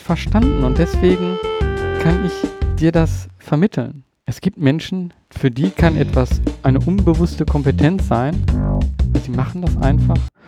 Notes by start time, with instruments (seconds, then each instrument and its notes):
0.09 upright bass C2, snare, closed hi-hat
0.26 upright bass F#1, closed hi-hat
0.42 upright bass G1, alto saxophone A4, kick, closed hi-hat
0.61 closed hi-hat
0.76 alto saxophone G4, kick, closed hi-hat
0.94 upright bass F1, alto saxophone F4, kick, closed hi-hat
1.09 alto saxophone A4, snare, closed hi-hat
1.43 alto saxophone A4, muted upright bass stroke, closed hi-hat
1.61 upright bass G1, alto saxophone G4, kick, closed hi-hat
1.76 upright bass F1, closed hi-hat
1.94 snare, closed hi-hat
2.10 kick, closed hi-hat
2.28 snare, closed hi-hat
2.43 muted upright bass stroke, snare, closed hi-hat
2.61 upright bass F1, kick, snare
2.78 closed hi-hat
2.95 upright bass F#1, snare, closed hi-hat
5.64 snare
5.80 upright bass G1, kick, crash
6.13 kick, closed hi-hat
6.31 upright bass A1, kick, closed hi-hat
6.47 snare, closed hi-hat
6.65 upright bass B1
6.80 snare, closed hi-hat
6.98 upright bass A1, kick, closed hi-hat
7.14 upright bass D2, closed hi-hat
7.32 snare
7.48 kick, open hi-hat
7.65 upright bass F2, snare, closed hi-hat
7.81 snare, closed hi-hat
7.99 upright bass G2, kick, snare
8.15 closed hi-hat
8.32 upright bass F#1, snare, closed hi-hat
8.48 upright bass G1, kick, closed hi-hat
8.81 kick, closed hi-hat
8.99 upright bass B1, kick, closed hi-hat
9.15 snare, closed hi-hat
9.33 upright bass A1, closed hi-hat
9.49 closed hi-hat
9.66 upright bass G1, kick, closed hi-hat
9.83 upright bass B1, closed hi-hat
10.00 snare, closed hi-hat
10.16 kick, snare, open hi-hat